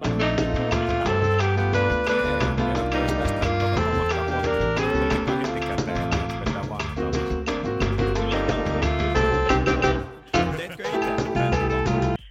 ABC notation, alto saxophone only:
X:1
M:4/4
L:1/8
Q:1/4=178
K:Bb
V:1 name="Alto saxophone"
z E3 F2 A2 | G G =B2 B3 z | z E3 F2 A2 | G G B2 A3 z |
z8 | z8 | z E3 F2 A2 | G G G z2 F z2 |
[K:F] z3 F A A F2 |]